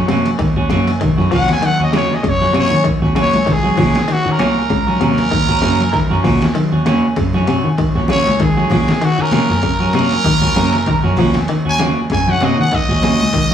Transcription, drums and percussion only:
0.09 ride bell medium
0.09 low conga medium
0.25 ride bell soft
0.25 high conga medium
0.39 kick medium
0.39 ride bell medium
0.56 kick medium
0.70 snare soft
0.70 ride bell medium
0.70 high conga loud
0.87 ride bell medium
0.87 high conga medium
1.01 kick medium
1.01 ride bell medium
1.01 low conga medium
1.18 snare soft
1.18 high conga medium
1.32 kick medium
1.32 open hi-hat medium
1.32 low conga medium
1.48 snare medium
1.48 ride bell medium
1.63 ride bell medium
1.63 high conga medium
1.93 snare medium
1.93 ride bell medium
1.93 high conga loud
2.11 snare soft
2.24 kick medium
2.24 ride bell medium
2.41 snare soft
2.41 high conga medium
2.54 ride bell medium
2.54 low conga medium
2.72 high conga medium
2.85 kick medium
2.85 ride bell medium
3.02 kick medium
3.02 snare soft
3.16 ride bell medium
3.16 high conga loud
3.33 snare soft
3.33 ride bell medium
3.33 high conga medium
3.47 kick medium
3.47 snare soft
3.47 ride bell medium
3.47 low conga medium
3.64 snare soft
3.64 high conga medium
3.77 kick medium
3.77 open hi-hat medium
3.77 low conga medium
3.95 snare medium
3.95 ride bell medium
4.08 ride bell medium
4.39 snare medium
4.39 ride bell soft
4.39 high conga loud
4.70 kick medium
4.70 ride bell soft
4.88 high conga medium
5.01 ride bell medium
5.01 low conga medium
5.18 ride bell soft
5.18 high conga medium
5.31 kick medium
5.31 ride bell medium
5.49 kick medium
5.63 ride bell medium
5.63 high conga loud
5.80 ride bell soft
5.80 high conga medium
5.93 kick medium
5.93 snare soft
5.93 ride bell medium
6.11 snare soft
6.11 high conga medium
6.24 kick medium
6.24 snare soft
6.24 open hi-hat medium
6.24 low conga medium
6.42 snare medium
6.42 ride bell soft
6.55 ride bell medium
6.55 high conga medium
6.86 snare medium
6.86 ride bell medium
6.86 high conga loud
7.16 kick medium
7.16 ride bell medium
7.33 snare soft
7.33 high conga medium
7.47 ride bell medium
7.47 low conga medium
7.78 kick medium
7.78 ride bell medium
7.95 kick medium
7.95 snare soft
8.08 snare soft
8.08 ride bell medium
8.08 high conga loud
8.26 snare soft
8.26 ride bell medium
8.40 kick medium
8.40 ride bell medium
8.56 snare soft
8.56 high conga medium
8.70 kick medium
8.70 snare soft
8.70 open hi-hat medium
8.70 low conga medium
8.88 snare medium
8.88 ride bell medium
9.02 ride bell medium
9.31 snare medium
9.31 ride bell medium
9.31 high conga loud
9.31 low conga medium
9.50 snare soft
9.63 kick medium
9.63 ride bell medium
9.80 high conga medium
9.93 ride bell medium
9.93 low conga medium
10.11 ride bell medium
10.11 high conga medium
10.24 kick loud
10.24 ride bell medium
10.42 kick medium
10.55 ride bell medium
10.55 high conga loud
10.73 snare soft
10.73 ride bell medium
10.86 kick medium
10.86 ride bell medium
10.86 low conga medium
11.04 snare soft
11.04 high conga medium
11.16 kick medium
11.16 open hi-hat medium
11.16 low conga medium
11.34 snare medium
11.34 ride bell medium
11.48 ride bell medium
11.79 snare medium
11.79 ride bell soft
11.79 high conga loud
12.10 kick medium
12.10 ride bell medium
12.27 snare soft
12.27 high conga medium
12.41 snare soft
12.41 ride bell soft
12.41 low conga medium
12.72 kick medium
12.72 ride bell medium
12.89 kick medium
12.89 snare soft
13.02 snare soft
13.02 ride bell medium
13.02 high conga loud
13.20 ride bell medium
13.33 kick medium
13.33 ride bell medium
13.33 low conga medium
13.50 high conga medium

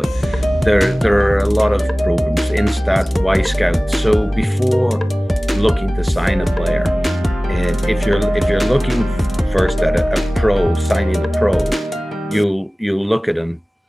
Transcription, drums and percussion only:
0.04 kick loud
0.04 closed hi-hat medium
0.04 crash loud
0.23 kick loud
0.23 closed hi-hat medium
0.34 cross-stick loud
0.43 closed hi-hat medium
0.62 kick medium
0.62 closed hi-hat medium
0.81 snare loud
0.81 closed hi-hat medium
1.01 kick loud
1.01 closed hi-hat medium
1.40 closed hi-hat soft
1.45 closed hi-hat medium
1.50 closed hi-hat medium
1.55 closed hi-hat medium
1.60 closed hi-hat medium
1.79 closed hi-hat medium
1.89 cross-stick medium
1.99 closed hi-hat medium
2.18 kick medium
2.18 closed hi-hat medium
2.37 snare loud
2.37 closed hi-hat medium
2.57 closed hi-hat medium
2.67 snare medium
2.96 kick loud
2.96 closed hi-hat soft
2.96 open hi-hat medium
3.01 closed hi-hat medium
3.06 closed hi-hat medium
3.11 closed hi-hat medium
3.15 kick loud
3.15 closed hi-hat medium
3.35 kick loud
3.35 closed hi-hat medium
3.45 cross-stick loud
3.54 closed hi-hat medium
3.74 kick medium
3.74 closed hi-hat medium
3.93 snare loud
3.93 closed hi-hat medium
4.13 kick loud
4.13 closed hi-hat medium
4.52 closed hi-hat soft
4.57 closed hi-hat medium
4.62 closed hi-hat medium
4.67 closed hi-hat medium
4.71 closed hi-hat medium
4.91 closed hi-hat medium
5.01 cross-stick loud
5.10 closed hi-hat medium
5.30 kick medium
5.30 closed hi-hat soft
5.36 closed hi-hat medium
5.43 closed hi-hat medium
5.49 snare loud
5.49 closed hi-hat medium
5.69 kick loud
5.69 closed hi-hat medium
6.08 kick loud
6.08 open hi-hat medium
6.27 kick loud
6.27 closed hi-hat medium
6.47 kick loud
6.47 closed hi-hat medium
6.57 cross-stick loud
6.66 closed hi-hat medium
6.86 kick medium
6.86 closed hi-hat medium
7.05 snare loud
7.05 closed hi-hat medium
7.25 kick loud
7.25 closed hi-hat medium
7.64 closed hi-hat soft
7.69 closed hi-hat medium
7.74 closed hi-hat medium
7.78 closed hi-hat medium
7.83 closed hi-hat medium
8.03 closed hi-hat medium
8.13 cross-stick loud
8.22 closed hi-hat medium
8.41 kick medium
8.41 closed hi-hat medium
8.61 snare loud
8.61 closed hi-hat medium
8.80 closed hi-hat medium
8.91 snare medium
9.19 kick loud
9.19 closed hi-hat soft
9.19 open hi-hat medium
9.24 closed hi-hat medium
9.30 closed hi-hat medium
9.34 closed hi-hat medium
9.39 kick loud
9.39 closed hi-hat medium
9.58 kick loud
9.58 closed hi-hat medium
9.69 cross-stick loud
9.78 closed hi-hat medium
9.97 kick medium
9.97 closed hi-hat medium
10.16 snare loud
10.16 closed hi-hat medium
10.36 kick loud
10.36 closed hi-hat medium
10.75 closed hi-hat soft
10.80 closed hi-hat medium
10.85 closed hi-hat medium
10.90 closed hi-hat medium
10.95 closed hi-hat medium
11.14 closed hi-hat medium
11.24 cross-stick loud
11.34 closed hi-hat medium
11.53 kick medium
11.53 closed hi-hat soft
11.60 closed hi-hat medium
11.66 closed hi-hat medium
11.72 snare loud
11.72 closed hi-hat medium
11.92 closed hi-hat medium
12.31 open hi-hat medium

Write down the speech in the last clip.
it, there there are a lot of programs, Instat, Wyscout. So before looking to sign a player, and if you're if you're looking first at a, a pro signing a pro, you'll you'll look at him.